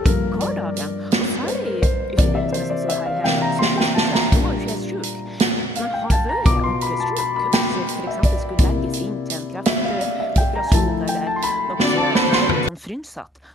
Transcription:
0.06 grand piano G2 F3 A#3 A#4, kick, closed hi-hat
0.40 grand piano D5, closed hi-hat
0.76 closed hi-hat
1.12 snare, closed hi-hat
1.43 grand piano B4
1.47 grand piano C5, closed hi-hat
1.64 grand piano A#4
1.82 grand piano C5, kick, closed hi-hat
2.18 grand piano C3 E3 A#3 D5, kick, closed hi-hat
2.35 grand piano E5
2.53 grand piano C5, closed hi-hat
2.70 grand piano D5
2.89 grand piano E5, closed hi-hat
3.06 grand piano F5
3.24 grand piano C3 E3 A#3 G5, snare
3.42 grand piano A#5
3.59 grand piano C6, snare
3.77 grand piano G5, snare
3.95 grand piano A5, snare
4.13 grand piano A#5, snare
4.32 grand piano A#2 G3 D4, kick, closed hi-hat
4.68 closed hi-hat
5.03 closed hi-hat
5.40 snare, closed hi-hat
5.75 grand piano F5, closed hi-hat
5.94 grand piano G5
6.10 grand piano A5, kick, closed hi-hat
6.29 grand piano A#5
6.45 grand piano B2 B3 F4 D6, kick, closed hi-hat
6.64 grand piano C6
6.81 grand piano B5, closed hi-hat
7.00 grand piano A5
7.16 grand piano B5, closed hi-hat
7.36 grand piano B5
7.53 grand piano G5, snare, closed hi-hat
7.88 closed hi-hat
8.07 grand piano E5
8.23 grand piano D5, kick, closed hi-hat
8.58 grand piano C3 A#3 E4, kick, closed hi-hat
8.93 closed hi-hat
9.30 closed hi-hat
9.65 grand piano E5, snare, closed hi-hat
9.84 grand piano F5
10.01 grand piano D5, closed hi-hat
10.20 grand piano E5
10.36 grand piano G5, kick, closed hi-hat
10.55 grand piano A#5
10.66 grand piano G#5
10.72 grand piano F3 A3 E4 A5, kick, closed hi-hat
11.07 grand piano G5, closed hi-hat
11.27 grand piano A5
11.36 grand piano C6
11.42 grand piano B5, closed hi-hat
11.79 grand piano D3 C4 F#4, string section F#4 A4 D5, snare
11.97 grand piano A5
12.15 string section C5, grand piano B5, snare
12.32 grand piano C6, snare
12.49 string section D4 F#4 B4, floor tom

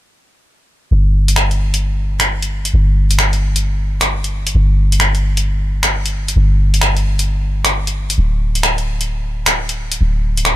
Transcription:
0.91 808-style bass G1
1.28 closed hi-hat
1.36 finger snap
1.51 closed hi-hat
1.74 closed hi-hat
2.20 finger snap, closed hi-hat
2.42 closed hi-hat
2.65 closed hi-hat
2.74 808-style bass G1
3.11 closed hi-hat
3.19 finger snap
3.33 closed hi-hat
3.56 closed hi-hat
4.01 finger snap, closed hi-hat
4.24 closed hi-hat
4.47 closed hi-hat
4.55 808-style bass G1
4.92 closed hi-hat
5.00 finger snap
5.15 closed hi-hat
5.37 closed hi-hat
5.83 finger snap, closed hi-hat
6.06 closed hi-hat
6.28 closed hi-hat
6.36 808-style bass G1
6.74 closed hi-hat
6.81 finger snap
6.97 closed hi-hat
7.19 closed hi-hat
7.65 finger snap, closed hi-hat
7.87 closed hi-hat
8.10 closed hi-hat
8.18 808-style bass D1
8.55 closed hi-hat
8.63 finger snap
8.78 closed hi-hat
9.01 closed hi-hat
9.46 finger snap, closed hi-hat
9.69 closed hi-hat
9.92 closed hi-hat
10.01 808-style bass D1
10.37 closed hi-hat
10.45 finger snap

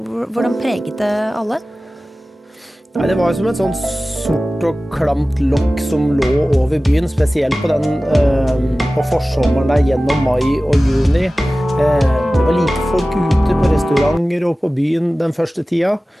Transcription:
0.37 upright piano A3 C4 E4
0.43 upright piano F#4 B4
2.95 upright bass E1, upright piano A#3 D4 E4
3.01 upright piano G4 D5
3.64 upright bass G1, upright piano E5 G5
3.83 upright piano C5 E5
4.16 upright piano A#4 D5
4.25 upright bass A1, upright piano A3 C#4 E4
4.30 upright piano G4 C#5
4.92 upright bass C#2
5.53 upright bass D2, upright piano A3 D4 E4, kick, closed hi-hat
5.59 upright piano F4 C5
5.89 shaker
6.22 upright bass C2, cross-stick, closed hi-hat
6.53 kick, shaker
6.85 upright bass D2, kick, closed hi-hat
7.18 kick, shaker
7.51 upright bass G#1, cross-stick, closed hi-hat
7.70 upright piano C5 E5
7.82 upright piano D5 F5, shaker
8.02 upright piano B4 D5
8.11 upright bass A1, upright piano A3 C4 E4, kick, closed hi-hat
8.17 upright piano G4 C5
8.47 shaker
8.79 upright bass C2, upright piano F#5 A5, cross-stick, closed hi-hat
8.99 upright piano D5 F#5
9.11 upright piano C5 E5 F#5, shaker
9.31 upright piano A4 C5 D5
9.40 upright piano A3 C4 D4 E5, closed hi-hat
9.44 upright bass D2, upright piano F#4 C5
9.76 upright piano F#5, kick, shaker
9.96 upright piano G5
10.09 upright bass G#1, upright piano A5, cross-stick, closed hi-hat
10.41 upright piano C6, closed hi-hat, shaker
10.73 upright bass A1, kick, closed hi-hat, crash
11.05 kick, closed hi-hat, shaker
11.26 muted upright bass stroke
11.38 upright bass C2, trombone F#3, flugelhorn A4, cross-stick, closed hi-hat
11.69 shaker
12.01 upright bass E2, trombone A3, flugelhorn C5, kick, closed hi-hat
12.33 trombone G3, upright piano A3 C4 E4 F#4 B4, flugelhorn B4, kick, shaker
12.66 upright bass D#1, trombone F#3, flugelhorn A4, cross-stick, closed hi-hat
12.99 trombone E3, flugelhorn G4, closed hi-hat, shaker
13.19 muted upright bass stroke
13.31 upright bass E1, kick, closed hi-hat
13.62 upright piano G3 A#3 D4 E4 A#4, kick, closed hi-hat, shaker
13.84 muted upright bass stroke
13.96 upright bass G1, cross-stick, closed hi-hat

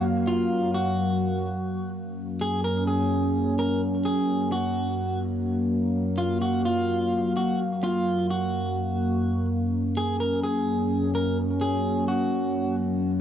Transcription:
Already playing: ambient pad F#2 F#3 A#3 F5
0.28 clean electric guitar F4
0.74 clean electric guitar F#4
1.93 ambient pad F#2 F#3 A#3 C#4
2.41 clean electric guitar G#4
2.64 clean electric guitar A#4
2.87 clean electric guitar G#4
3.59 clean electric guitar A#4
4.05 clean electric guitar G#4
4.52 clean electric guitar F#4
5.71 ambient pad F#2 F5
6.18 clean electric guitar F4
6.42 clean electric guitar F#4
6.66 clean electric guitar F4
7.37 clean electric guitar F#4
7.83 clean electric guitar F4
8.30 clean electric guitar F#4
9.49 ambient pad F#3 C#4
9.97 clean electric guitar G#4
10.20 clean electric guitar A#4
10.43 clean electric guitar G#4
11.15 clean electric guitar A#4
11.61 clean electric guitar G#4
12.08 clean electric guitar F#4

